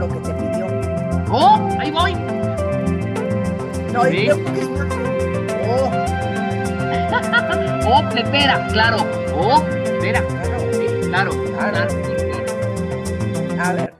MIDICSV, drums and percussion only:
0, 0, Header, 1, 2, 480
1, 0, Start_track
1, 0, Tempo, 582524
1, 200, Time_signature, 4, 2, 24, 8
1, 11422, End_track
2, 0, Start_track
2, 0, Title_t, "Drums"
2, 80, Note_on_c, 9, 77, 47
2, 80, Note_on_c, 9, 82, 39
2, 162, Note_off_c, 9, 77, 0
2, 162, Note_off_c, 9, 82, 0
2, 200, Note_on_c, 9, 82, 88
2, 282, Note_off_c, 9, 82, 0
2, 319, Note_on_c, 9, 82, 39
2, 402, Note_off_c, 9, 82, 0
2, 439, Note_on_c, 9, 77, 75
2, 439, Note_on_c, 9, 82, 66
2, 521, Note_off_c, 9, 77, 0
2, 521, Note_off_c, 9, 82, 0
2, 561, Note_on_c, 9, 82, 41
2, 643, Note_off_c, 9, 82, 0
2, 681, Note_on_c, 9, 82, 88
2, 763, Note_off_c, 9, 82, 0
2, 801, Note_on_c, 9, 82, 38
2, 883, Note_off_c, 9, 82, 0
2, 920, Note_on_c, 9, 77, 43
2, 920, Note_on_c, 9, 82, 67
2, 1002, Note_off_c, 9, 77, 0
2, 1002, Note_off_c, 9, 82, 0
2, 1041, Note_on_c, 9, 82, 39
2, 1123, Note_off_c, 9, 82, 0
2, 1160, Note_on_c, 9, 82, 93
2, 1243, Note_off_c, 9, 82, 0
2, 1282, Note_on_c, 9, 77, 77
2, 1282, Note_on_c, 9, 82, 42
2, 1365, Note_off_c, 9, 77, 0
2, 1365, Note_off_c, 9, 82, 0
2, 1402, Note_on_c, 9, 82, 70
2, 1484, Note_off_c, 9, 82, 0
2, 1524, Note_on_c, 9, 82, 42
2, 1606, Note_off_c, 9, 82, 0
2, 1643, Note_on_c, 9, 82, 95
2, 1725, Note_off_c, 9, 82, 0
2, 1763, Note_on_c, 9, 77, 43
2, 1763, Note_on_c, 9, 82, 39
2, 1845, Note_off_c, 9, 77, 0
2, 1845, Note_off_c, 9, 82, 0
2, 1884, Note_on_c, 9, 82, 42
2, 1966, Note_off_c, 9, 82, 0
2, 2004, Note_on_c, 9, 82, 39
2, 2086, Note_off_c, 9, 82, 0
2, 2124, Note_on_c, 9, 77, 71
2, 2124, Note_on_c, 9, 82, 84
2, 2206, Note_off_c, 9, 77, 0
2, 2206, Note_off_c, 9, 82, 0
2, 2244, Note_on_c, 9, 82, 40
2, 2326, Note_off_c, 9, 82, 0
2, 2363, Note_on_c, 9, 82, 64
2, 2445, Note_off_c, 9, 82, 0
2, 2484, Note_on_c, 9, 82, 41
2, 2566, Note_off_c, 9, 82, 0
2, 2604, Note_on_c, 9, 77, 39
2, 2604, Note_on_c, 9, 82, 89
2, 2687, Note_off_c, 9, 77, 0
2, 2687, Note_off_c, 9, 82, 0
2, 2723, Note_on_c, 9, 82, 41
2, 2805, Note_off_c, 9, 82, 0
2, 2841, Note_on_c, 9, 82, 66
2, 2923, Note_off_c, 9, 82, 0
2, 2961, Note_on_c, 9, 77, 73
2, 2961, Note_on_c, 9, 82, 38
2, 3043, Note_off_c, 9, 77, 0
2, 3043, Note_off_c, 9, 82, 0
2, 3080, Note_on_c, 9, 82, 93
2, 3162, Note_off_c, 9, 82, 0
2, 3201, Note_on_c, 9, 82, 40
2, 3284, Note_off_c, 9, 82, 0
2, 3320, Note_on_c, 9, 82, 70
2, 3402, Note_off_c, 9, 82, 0
2, 3440, Note_on_c, 9, 77, 43
2, 3440, Note_on_c, 9, 82, 39
2, 3522, Note_off_c, 9, 77, 0
2, 3522, Note_off_c, 9, 82, 0
2, 3560, Note_on_c, 9, 82, 96
2, 3642, Note_off_c, 9, 82, 0
2, 3680, Note_on_c, 9, 82, 37
2, 3763, Note_off_c, 9, 82, 0
2, 3801, Note_on_c, 9, 77, 76
2, 3801, Note_on_c, 9, 82, 40
2, 3884, Note_off_c, 9, 77, 0
2, 3884, Note_off_c, 9, 82, 0
2, 3922, Note_on_c, 9, 82, 38
2, 4004, Note_off_c, 9, 82, 0
2, 4041, Note_on_c, 9, 82, 84
2, 4123, Note_off_c, 9, 82, 0
2, 4162, Note_on_c, 9, 82, 38
2, 4245, Note_off_c, 9, 82, 0
2, 4282, Note_on_c, 9, 82, 63
2, 4365, Note_off_c, 9, 82, 0
2, 4401, Note_on_c, 9, 77, 38
2, 4401, Note_on_c, 9, 82, 38
2, 4483, Note_off_c, 9, 77, 0
2, 4483, Note_off_c, 9, 82, 0
2, 4521, Note_on_c, 9, 82, 85
2, 4604, Note_off_c, 9, 82, 0
2, 4642, Note_on_c, 9, 82, 38
2, 4724, Note_off_c, 9, 82, 0
2, 4760, Note_on_c, 9, 77, 72
2, 4760, Note_on_c, 9, 82, 65
2, 4843, Note_off_c, 9, 77, 0
2, 4843, Note_off_c, 9, 82, 0
2, 4881, Note_on_c, 9, 82, 37
2, 4964, Note_off_c, 9, 82, 0
2, 5000, Note_on_c, 9, 82, 89
2, 5082, Note_off_c, 9, 82, 0
2, 5120, Note_on_c, 9, 82, 40
2, 5203, Note_off_c, 9, 82, 0
2, 5240, Note_on_c, 9, 77, 42
2, 5240, Note_on_c, 9, 82, 62
2, 5323, Note_off_c, 9, 77, 0
2, 5323, Note_off_c, 9, 82, 0
2, 5361, Note_on_c, 9, 82, 37
2, 5443, Note_off_c, 9, 82, 0
2, 5481, Note_on_c, 9, 82, 90
2, 5564, Note_off_c, 9, 82, 0
2, 5599, Note_on_c, 9, 77, 70
2, 5599, Note_on_c, 9, 82, 35
2, 5682, Note_off_c, 9, 77, 0
2, 5682, Note_off_c, 9, 82, 0
2, 5720, Note_on_c, 9, 82, 37
2, 5802, Note_off_c, 9, 82, 0
2, 5839, Note_on_c, 9, 82, 39
2, 5921, Note_off_c, 9, 82, 0
2, 5958, Note_on_c, 9, 82, 84
2, 6040, Note_off_c, 9, 82, 0
2, 6079, Note_on_c, 9, 77, 41
2, 6079, Note_on_c, 9, 82, 39
2, 6161, Note_off_c, 9, 77, 0
2, 6161, Note_off_c, 9, 82, 0
2, 6200, Note_on_c, 9, 82, 62
2, 6282, Note_off_c, 9, 82, 0
2, 6319, Note_on_c, 9, 82, 36
2, 6401, Note_off_c, 9, 82, 0
2, 6439, Note_on_c, 9, 77, 69
2, 6439, Note_on_c, 9, 82, 85
2, 6521, Note_off_c, 9, 77, 0
2, 6521, Note_off_c, 9, 82, 0
2, 6560, Note_on_c, 9, 82, 38
2, 6642, Note_off_c, 9, 82, 0
2, 6681, Note_on_c, 9, 82, 61
2, 6763, Note_off_c, 9, 82, 0
2, 6802, Note_on_c, 9, 82, 36
2, 6884, Note_off_c, 9, 82, 0
2, 6923, Note_on_c, 9, 77, 44
2, 6923, Note_on_c, 9, 82, 89
2, 7005, Note_off_c, 9, 77, 0
2, 7005, Note_off_c, 9, 82, 0
2, 7042, Note_on_c, 9, 82, 37
2, 7124, Note_off_c, 9, 82, 0
2, 7162, Note_on_c, 9, 82, 65
2, 7244, Note_off_c, 9, 82, 0
2, 7282, Note_on_c, 9, 77, 73
2, 7282, Note_on_c, 9, 82, 37
2, 7364, Note_off_c, 9, 77, 0
2, 7364, Note_off_c, 9, 82, 0
2, 7401, Note_on_c, 9, 82, 89
2, 7483, Note_off_c, 9, 82, 0
2, 7522, Note_on_c, 9, 82, 35
2, 7604, Note_off_c, 9, 82, 0
2, 7642, Note_on_c, 9, 82, 38
2, 7724, Note_off_c, 9, 82, 0
2, 7761, Note_on_c, 9, 77, 41
2, 7761, Note_on_c, 9, 82, 36
2, 7843, Note_off_c, 9, 77, 0
2, 7843, Note_off_c, 9, 82, 0
2, 7881, Note_on_c, 9, 82, 78
2, 7963, Note_off_c, 9, 82, 0
2, 8002, Note_on_c, 9, 82, 35
2, 8084, Note_off_c, 9, 82, 0
2, 8122, Note_on_c, 9, 77, 71
2, 8122, Note_on_c, 9, 82, 58
2, 8204, Note_off_c, 9, 77, 0
2, 8204, Note_off_c, 9, 82, 0
2, 8243, Note_on_c, 9, 82, 36
2, 8325, Note_off_c, 9, 82, 0
2, 8363, Note_on_c, 9, 82, 81
2, 8445, Note_off_c, 9, 82, 0
2, 8481, Note_on_c, 9, 82, 35
2, 8564, Note_off_c, 9, 82, 0
2, 8603, Note_on_c, 9, 77, 43
2, 8603, Note_on_c, 9, 82, 60
2, 8685, Note_off_c, 9, 77, 0
2, 8685, Note_off_c, 9, 82, 0
2, 8723, Note_on_c, 9, 82, 36
2, 8805, Note_off_c, 9, 82, 0
2, 8841, Note_on_c, 9, 82, 83
2, 8924, Note_off_c, 9, 82, 0
2, 8962, Note_on_c, 9, 77, 76
2, 8962, Note_on_c, 9, 82, 37
2, 9045, Note_off_c, 9, 77, 0
2, 9045, Note_off_c, 9, 82, 0
2, 9084, Note_on_c, 9, 82, 61
2, 9166, Note_off_c, 9, 82, 0
2, 9202, Note_on_c, 9, 82, 36
2, 9285, Note_off_c, 9, 82, 0
2, 9321, Note_on_c, 9, 82, 87
2, 9404, Note_off_c, 9, 82, 0
2, 9443, Note_on_c, 9, 77, 44
2, 9443, Note_on_c, 9, 82, 34
2, 9525, Note_off_c, 9, 77, 0
2, 9525, Note_off_c, 9, 82, 0
2, 9561, Note_on_c, 9, 82, 38
2, 9643, Note_off_c, 9, 82, 0
2, 9680, Note_on_c, 9, 82, 38
2, 9763, Note_off_c, 9, 82, 0
2, 9800, Note_on_c, 9, 77, 74
2, 9800, Note_on_c, 9, 82, 82
2, 9883, Note_off_c, 9, 77, 0
2, 9883, Note_off_c, 9, 82, 0
2, 9920, Note_on_c, 9, 82, 37
2, 10002, Note_off_c, 9, 82, 0
2, 10039, Note_on_c, 9, 82, 59
2, 10121, Note_off_c, 9, 82, 0
2, 10161, Note_on_c, 9, 82, 35
2, 10243, Note_off_c, 9, 82, 0
2, 10280, Note_on_c, 9, 77, 44
2, 10280, Note_on_c, 9, 82, 86
2, 10363, Note_off_c, 9, 77, 0
2, 10363, Note_off_c, 9, 82, 0
2, 10400, Note_on_c, 9, 82, 37
2, 10483, Note_off_c, 9, 82, 0
2, 10520, Note_on_c, 9, 82, 64
2, 10603, Note_off_c, 9, 82, 0
2, 10640, Note_on_c, 9, 77, 75
2, 10640, Note_on_c, 9, 82, 39
2, 10722, Note_off_c, 9, 77, 0
2, 10722, Note_off_c, 9, 82, 0
2, 10759, Note_on_c, 9, 82, 87
2, 10841, Note_off_c, 9, 82, 0
2, 10879, Note_on_c, 9, 82, 38
2, 10961, Note_off_c, 9, 82, 0
2, 10999, Note_on_c, 9, 82, 67
2, 11082, Note_off_c, 9, 82, 0
2, 11121, Note_on_c, 9, 77, 46
2, 11121, Note_on_c, 9, 82, 38
2, 11203, Note_off_c, 9, 77, 0
2, 11203, Note_off_c, 9, 82, 0
2, 11240, Note_on_c, 9, 82, 91
2, 11323, Note_off_c, 9, 82, 0
2, 11362, Note_on_c, 9, 82, 35
2, 11422, Note_off_c, 9, 82, 0
2, 11422, End_track
0, 0, End_of_file